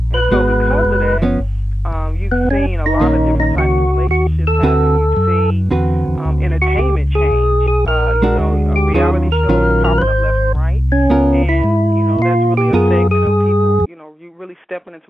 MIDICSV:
0, 0, Header, 1, 4, 480
1, 0, Start_track
1, 0, Tempo, 539568
1, 281, Time_signature, 4, 2, 24, 8
1, 12329, End_track
2, 0, Start_track
2, 0, Title_t, "Tonewheel organ"
2, 0, Program_c, 0, 16
2, 124, Note_on_c, 0, 71, 93
2, 1047, Note_off_c, 0, 71, 0
2, 2060, Note_on_c, 0, 59, 75
2, 2214, Note_off_c, 0, 59, 0
2, 2229, Note_on_c, 0, 61, 83
2, 2367, Note_off_c, 0, 61, 0
2, 2544, Note_on_c, 0, 63, 90
2, 2979, Note_off_c, 0, 63, 0
2, 3023, Note_on_c, 0, 63, 87
2, 3161, Note_off_c, 0, 63, 0
2, 3186, Note_on_c, 0, 66, 85
2, 3620, Note_off_c, 0, 66, 0
2, 3655, Note_on_c, 0, 66, 89
2, 3796, Note_off_c, 0, 66, 0
2, 3978, Note_on_c, 0, 69, 95
2, 4893, Note_off_c, 0, 69, 0
2, 5886, Note_on_c, 0, 66, 73
2, 6042, Note_on_c, 0, 67, 81
2, 6047, Note_off_c, 0, 66, 0
2, 6185, Note_off_c, 0, 67, 0
2, 6361, Note_on_c, 0, 68, 92
2, 6818, Note_off_c, 0, 68, 0
2, 6829, Note_on_c, 0, 68, 87
2, 6982, Note_off_c, 0, 68, 0
2, 7008, Note_on_c, 0, 70, 87
2, 7450, Note_off_c, 0, 70, 0
2, 7791, Note_on_c, 0, 67, 74
2, 7944, Note_off_c, 0, 67, 0
2, 7957, Note_on_c, 0, 68, 88
2, 8102, Note_off_c, 0, 68, 0
2, 8290, Note_on_c, 0, 70, 90
2, 8748, Note_off_c, 0, 70, 0
2, 8759, Note_on_c, 0, 70, 89
2, 8878, Note_on_c, 0, 71, 64
2, 8881, Note_off_c, 0, 70, 0
2, 8910, Note_on_c, 0, 72, 88
2, 8919, Note_off_c, 0, 71, 0
2, 9362, Note_off_c, 0, 72, 0
2, 9714, Note_on_c, 0, 61, 86
2, 10164, Note_off_c, 0, 61, 0
2, 10219, Note_on_c, 0, 64, 92
2, 10869, Note_off_c, 0, 64, 0
2, 10870, Note_on_c, 0, 65, 95
2, 11155, Note_off_c, 0, 65, 0
2, 11185, Note_on_c, 0, 67, 95
2, 11323, Note_off_c, 0, 67, 0
2, 11342, Note_on_c, 0, 68, 89
2, 11631, Note_off_c, 0, 68, 0
2, 11664, Note_on_c, 0, 68, 93
2, 12329, Note_off_c, 0, 68, 0
2, 12329, End_track
3, 0, Start_track
3, 0, Title_t, "Hollow-body jazz guitar"
3, 0, Program_c, 1, 26
3, 280, Note_on_c, 1, 56, 50
3, 286, Note_on_c, 1, 59, 51
3, 287, Note_on_c, 1, 66, 55
3, 1016, Note_off_c, 1, 56, 0
3, 1019, Note_off_c, 1, 59, 0
3, 1020, Note_off_c, 1, 66, 0
3, 1085, Note_on_c, 1, 53, 57
3, 1091, Note_on_c, 1, 59, 59
3, 1097, Note_on_c, 1, 61, 59
3, 1226, Note_off_c, 1, 53, 0
3, 1230, Note_off_c, 1, 59, 0
3, 1232, Note_off_c, 1, 61, 0
3, 2677, Note_on_c, 1, 51, 59
3, 2682, Note_on_c, 1, 58, 60
3, 2688, Note_on_c, 1, 61, 64
3, 3414, Note_off_c, 1, 51, 0
3, 3417, Note_off_c, 1, 58, 0
3, 3420, Note_off_c, 1, 61, 0
3, 4117, Note_on_c, 1, 50, 55
3, 4123, Note_on_c, 1, 60, 61
3, 4124, Note_on_c, 1, 66, 62
3, 4130, Note_on_c, 1, 71, 65
3, 4407, Note_off_c, 1, 50, 0
3, 4409, Note_off_c, 1, 60, 0
3, 4410, Note_off_c, 1, 66, 0
3, 4413, Note_off_c, 1, 71, 0
3, 5076, Note_on_c, 1, 50, 45
3, 5082, Note_on_c, 1, 60, 45
3, 5086, Note_on_c, 1, 66, 47
3, 5089, Note_on_c, 1, 71, 50
3, 5814, Note_off_c, 1, 50, 0
3, 5817, Note_off_c, 1, 60, 0
3, 5819, Note_off_c, 1, 66, 0
3, 5820, Note_off_c, 1, 71, 0
3, 7315, Note_on_c, 1, 56, 61
3, 7324, Note_on_c, 1, 62, 64
3, 7328, Note_on_c, 1, 66, 65
3, 7925, Note_off_c, 1, 56, 0
3, 7930, Note_off_c, 1, 62, 0
3, 7932, Note_off_c, 1, 66, 0
3, 7959, Note_on_c, 1, 51, 57
3, 7962, Note_on_c, 1, 54, 60
3, 7967, Note_on_c, 1, 65, 55
3, 7969, Note_on_c, 1, 61, 56
3, 8248, Note_off_c, 1, 51, 0
3, 8249, Note_off_c, 1, 54, 0
3, 8252, Note_off_c, 1, 65, 0
3, 8253, Note_off_c, 1, 61, 0
3, 8441, Note_on_c, 1, 51, 49
3, 8444, Note_on_c, 1, 54, 52
3, 8446, Note_on_c, 1, 61, 53
3, 8449, Note_on_c, 1, 65, 59
3, 8920, Note_off_c, 1, 51, 0
3, 8922, Note_off_c, 1, 54, 0
3, 8923, Note_off_c, 1, 61, 0
3, 8925, Note_off_c, 1, 65, 0
3, 9875, Note_on_c, 1, 59, 55
3, 9883, Note_on_c, 1, 65, 58
3, 9885, Note_on_c, 1, 70, 63
3, 10167, Note_off_c, 1, 59, 0
3, 10171, Note_off_c, 1, 65, 0
3, 10171, Note_off_c, 1, 70, 0
3, 11325, Note_on_c, 1, 59, 53
3, 11330, Note_on_c, 1, 65, 57
3, 11333, Note_on_c, 1, 70, 60
3, 11613, Note_off_c, 1, 59, 0
3, 11615, Note_off_c, 1, 65, 0
3, 11617, Note_off_c, 1, 70, 0
3, 12329, End_track
4, 0, Start_track
4, 0, Title_t, "Tonewheel organ"
4, 0, Program_c, 2, 16
4, 0, Note_on_c, 2, 34, 78
4, 258, Note_off_c, 2, 34, 0
4, 273, Note_on_c, 2, 32, 78
4, 742, Note_off_c, 2, 32, 0
4, 754, Note_on_c, 2, 30, 83
4, 1223, Note_off_c, 2, 30, 0
4, 1236, Note_on_c, 2, 31, 71
4, 1703, Note_off_c, 2, 31, 0
4, 1713, Note_on_c, 2, 29, 79
4, 2182, Note_off_c, 2, 29, 0
4, 2194, Note_on_c, 2, 30, 77
4, 2662, Note_off_c, 2, 30, 0
4, 2669, Note_on_c, 2, 34, 83
4, 3139, Note_off_c, 2, 34, 0
4, 3160, Note_on_c, 2, 37, 72
4, 3625, Note_off_c, 2, 37, 0
4, 3636, Note_on_c, 2, 39, 83
4, 4103, Note_off_c, 2, 39, 0
4, 4108, Note_on_c, 2, 38, 80
4, 4579, Note_off_c, 2, 38, 0
4, 4595, Note_on_c, 2, 42, 83
4, 5063, Note_off_c, 2, 42, 0
4, 5084, Note_on_c, 2, 40, 72
4, 5379, Note_off_c, 2, 40, 0
4, 5407, Note_on_c, 2, 40, 34
4, 5485, Note_off_c, 2, 40, 0
4, 5561, Note_on_c, 2, 38, 78
4, 6026, Note_off_c, 2, 38, 0
4, 6035, Note_on_c, 2, 37, 78
4, 6503, Note_off_c, 2, 37, 0
4, 6512, Note_on_c, 2, 35, 81
4, 6981, Note_off_c, 2, 35, 0
4, 6990, Note_on_c, 2, 34, 72
4, 7460, Note_off_c, 2, 34, 0
4, 7465, Note_on_c, 2, 38, 81
4, 7938, Note_off_c, 2, 38, 0
4, 7950, Note_on_c, 2, 39, 79
4, 8420, Note_off_c, 2, 39, 0
4, 8426, Note_on_c, 2, 34, 85
4, 8899, Note_off_c, 2, 34, 0
4, 8911, Note_on_c, 2, 32, 76
4, 9381, Note_off_c, 2, 32, 0
4, 9387, Note_on_c, 2, 36, 85
4, 9860, Note_off_c, 2, 36, 0
4, 9870, Note_on_c, 2, 37, 82
4, 10341, Note_off_c, 2, 37, 0
4, 10351, Note_on_c, 2, 44, 85
4, 10822, Note_off_c, 2, 44, 0
4, 10841, Note_on_c, 2, 46, 77
4, 11308, Note_off_c, 2, 46, 0
4, 11327, Note_on_c, 2, 42, 88
4, 11791, Note_off_c, 2, 42, 0
4, 11801, Note_on_c, 2, 43, 81
4, 12269, Note_off_c, 2, 43, 0
4, 12277, Note_on_c, 2, 41, 84
4, 12329, Note_off_c, 2, 41, 0
4, 12329, End_track
0, 0, End_of_file